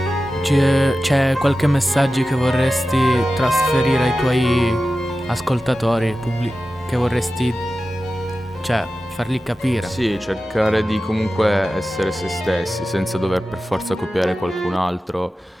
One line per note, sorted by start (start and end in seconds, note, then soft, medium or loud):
0.00 0.27 F#2 medium
0.00 0.30 A#4 medium
0.00 0.30 A#5 medium
0.06 0.31 G#4 medium
0.31 1.13 F2 medium
0.31 1.08 A4 medium
0.31 1.08 C5 medium
0.31 1.13 C6 medium
1.35 1.88 F#2 medium
1.35 2.34 A#4 medium
1.35 1.43 C5 medium
1.35 1.49 C#6 soft
1.48 1.62 A#5 soft
1.61 1.69 A#4 medium
1.61 1.75 C#6 soft
1.74 1.86 A#5 soft
1.86 2.37 C3 medium
1.86 2.12 G#4 medium
1.86 2.00 C6 medium
1.99 2.14 A#5 soft
2.12 2.37 F#4 medium
2.12 2.26 C6 medium
2.25 2.38 A#5 soft
2.37 2.90 F2 medium
2.37 2.90 C5 medium
2.37 2.65 D#5 medium
2.37 2.53 C6 medium
2.51 2.66 A5 soft
2.63 2.89 C#5 medium
2.63 2.78 C6 medium
2.76 2.89 A5 soft
2.88 3.41 F#2 medium
2.88 3.16 C5 medium
2.88 4.45 D#5 loud
2.88 3.04 F#5 medium
3.03 3.17 F5 medium
3.15 3.40 A#4 medium
3.15 3.30 F#5 medium
3.28 3.40 F5 medium
3.40 4.43 D#2 medium
3.40 3.68 C5 loud
3.40 3.55 D#5 medium
3.54 3.68 F#5 medium
3.66 3.94 A#4 medium
3.66 3.80 D#5 medium
3.79 3.92 F#5 medium
3.92 4.20 G#4 loud
3.92 4.07 D#5 medium
4.05 4.20 F#5 medium
4.18 4.46 F#4 medium
4.18 4.33 D#5 medium
4.31 4.43 F#5 medium
4.43 5.26 F2 medium
4.43 5.23 F4 medium
4.43 4.91 C#5 medium
4.43 4.60 C#6 medium
4.58 4.72 A#5 soft
4.71 4.86 C#6 medium
4.84 4.96 A#5 soft
4.96 5.20 C5 medium
4.96 5.11 C6 soft
5.10 5.24 A5 soft
5.22 5.47 D#5 medium
5.22 5.38 C6 soft
5.36 5.49 A5 soft
5.48 6.53 A#2 soft
5.48 6.47 C#5 soft
5.48 6.02 C#5 soft
5.48 5.56 A#5 soft
5.74 5.82 G#5 medium
5.99 6.53 A#4 soft
5.99 6.07 F#5 medium
6.25 6.52 F5 medium
6.51 7.52 F2 soft
6.51 7.52 A4 soft
6.51 7.01 C5 soft
6.51 6.76 D#5 medium
6.77 7.03 F5 medium
7.02 7.52 A4 medium
7.02 7.28 F#5 medium
7.27 7.52 A5 medium
7.53 8.57 F#2 medium
7.53 8.03 A#4 medium
7.53 8.56 A#4 medium
7.53 7.80 A#5 medium
7.79 8.03 G#5 medium
8.03 8.56 A#4 soft
8.03 8.28 F#5 medium
8.28 8.36 G#5 medium
8.55 9.39 F2 soft
8.55 9.39 C5 soft
8.55 9.33 C5 soft
8.55 9.32 A5 medium
9.59 10.07 F#2 soft
9.59 10.08 A#4 soft
9.59 9.74 C#5 soft
9.59 9.67 C6 medium
9.72 9.86 A#4 soft
9.85 9.99 C#5 soft
9.85 10.12 A#5 soft
9.98 10.10 A#4 soft
10.10 10.61 C2 soft
10.10 10.25 C5 soft
10.10 10.61 D#5 medium
10.10 10.35 G#5 medium
10.24 10.38 A#4 soft
10.35 10.50 C5 soft
10.35 10.60 F#5 medium
10.49 10.61 A#4 soft
10.61 11.12 F2 soft
10.61 10.76 C5 soft
10.61 11.12 C5 medium
10.61 10.69 D#6 medium
10.74 10.88 A4 soft
10.87 11.01 C5 soft
10.87 11.12 C#6 medium
10.99 11.13 A4 soft
11.12 11.63 F#2 medium
11.12 11.66 A#4 medium
11.12 11.28 C#5 soft
11.12 11.37 C6 medium
11.26 11.40 A#4 soft
11.38 11.53 C#5 soft
11.38 11.46 A#5 medium
11.52 11.64 A#4 soft
11.64 12.16 D#2 medium
11.64 12.16 C5 medium
11.64 12.15 C5 medium
11.64 11.72 G#5 medium
11.89 12.14 F#5 medium
12.15 12.66 F2 medium
12.15 12.69 A4 medium
12.15 12.42 F5 medium
12.41 12.68 D#5 medium
12.67 13.50 A#2 soft
12.67 13.52 A#4 soft
12.67 13.15 A#4 soft
12.67 13.20 C#5 medium
13.20 13.28 C#5 soft
13.46 13.72 D#5 soft
13.72 13.96 A#3 soft
13.72 13.99 A#4 soft
13.72 13.80 A#4 medium
13.97 14.25 G#3 soft
13.97 14.05 G#4 soft
13.97 14.23 G#4 soft
13.97 14.23 G#4 medium
14.23 14.48 F#3 medium
14.23 14.31 F#4 medium
14.23 14.48 F#4 medium
14.48 14.57 F3 soft
14.48 14.73 F4 medium
14.48 14.57 F4 medium